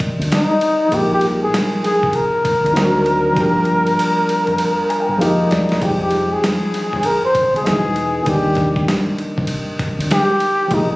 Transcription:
Already playing: grand piano D#3 G3 A#3 G4 D5
0.00 kick, ride
0.19 fingered electric bass D2, ride
0.32 flugelhorn D#4, snare, hi-hat pedal, ride
0.61 ride
0.88 fingered electric bass A#1, grand piano F3 G#3 A#3, kick, ride
0.94 grand piano D#4 A#4, flugelhorn G4
1.13 flugelhorn G4
1.21 snare, ride
1.44 flugelhorn G#4
1.54 snare, hi-hat pedal, ride
1.84 flugelhorn G#4, snare, ride
2.03 fingered electric bass C2, kick
2.13 flugelhorn A#4, ride
2.45 kick, ride
2.64 fingered electric bass D2, ride
2.73 fingered electric bass D2, grand piano D#3 F#3 C4 D4 F4, snare, hi-hat pedal, ride
2.84 grand piano F#4
3.06 ride
3.33 fingered electric bass G1, grand piano F3 G3 A#3, kick, ride
3.38 grand piano D4 G4
3.65 ride
3.87 ride
3.99 hi-hat pedal, ride
4.29 ride
4.47 fingered electric bass F1, ride
4.58 ride
4.89 grand piano G#5, ride
5.00 grand piano G5
5.09 fingered electric bass G1
5.18 fingered electric bass F1, grand piano F3 G#3 A#3 D#4 F5, hi-hat pedal, ride
5.22 flugelhorn D#4, grand piano G4
5.50 fingered electric bass E1, grand piano D5, snare, ride
5.69 snare, ride
5.77 grand piano F3 G#3 C4
5.82 fingered electric bass F1, grand piano D#4 G5, flugelhorn G4, kick, ride
6.02 flugelhorn G4
6.11 snare, ride
6.33 flugelhorn G#4
6.44 snare, hi-hat pedal, ride
6.74 snare, ride
6.93 fingered electric bass G1, kick
7.03 flugelhorn A#4, ride
7.25 flugelhorn C5
7.35 kick, ride
7.54 fingered electric bass G#1, flugelhorn G#4, ride
7.63 fingered electric bass E1, grand piano E3 G#3 B3 D#4 G#4, snare, hi-hat pedal, ride
7.67 flugelhorn G#4
7.96 ride
8.22 grand piano D#3 G3
8.26 fingered electric bass D#2, grand piano A#3 D4 G4, flugelhorn G4, kick, ride
8.55 kick, snare, ride
8.76 kick
8.88 snare, hi-hat pedal, ride
9.18 ride
9.37 fingered electric bass C2, kick
9.47 ride
9.79 kick, ride
9.99 fingered electric bass D2, ride
10.11 flugelhorn G4, snare, hi-hat pedal, ride
10.40 ride
10.68 fingered electric bass A#1, grand piano F3 G#3 A#3, kick, ride
10.73 grand piano D#3 G#4, flugelhorn D#4

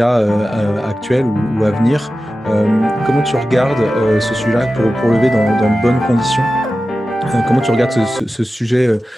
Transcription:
0.29 grand piano G2
0.49 grand piano D3
0.65 grand piano G3
0.82 grand piano D4
1.02 grand piano A#3
1.19 grand piano D3
1.36 grand piano D2
1.57 grand piano A2
1.73 grand piano D3
1.90 grand piano A3
2.11 grand piano E3
2.27 grand piano A2
2.45 grand piano G2, flute A#4
2.64 grand piano A#3 D4 G4
2.80 grand piano A#3 D4 G4, flute G5
2.97 grand piano D2, flute G5
3.16 grand piano A#3 D4 G4
3.34 grand piano A#3 D4 G4, flute F5
3.50 grand piano D2, flute E5
3.69 grand piano A3 D4 E4
3.86 grand piano A3 D4 E4, flute C5
4.03 grand piano A1, flute D5
4.23 grand piano A3 D4 E4
4.39 grand piano A3 D4 E4, flute D5
4.55 grand piano C2, flute E5
4.75 grand piano G3 C4 E4, flute C5
4.94 grand piano G3 C4 E4, flute D5
5.10 grand piano G1, flute E5
5.31 grand piano G3 C4 E4
5.47 grand piano G3 C4 E4, flute G5
5.63 grand piano F2, flute F5
5.83 grand piano A3 C4 F4
6.00 grand piano A3 C4 F4, flute G5
6.17 grand piano C2, flute A5
6.38 grand piano A3 C4 F4
6.55 grand piano A3 C4 F4
6.64 flute C5
6.70 grand piano G2, flute A#4
6.88 grand piano A#3 D4 G4
7.07 grand piano A#3 D4 G4, flute G5
7.23 grand piano D2, flute G5
7.44 grand piano A#3 D4 G4
7.60 grand piano A#3 D4 G4, flute F5
7.77 grand piano C3, flute E5
7.98 grand piano C4 E4 G4
8.15 grand piano C4 E4 G4, flute C5

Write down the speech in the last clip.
A actuelles ou, à venir. comment tu regardes ce sujet-là pour, lever dans, de bonnes conditions? Comment tu regardes ce, sujet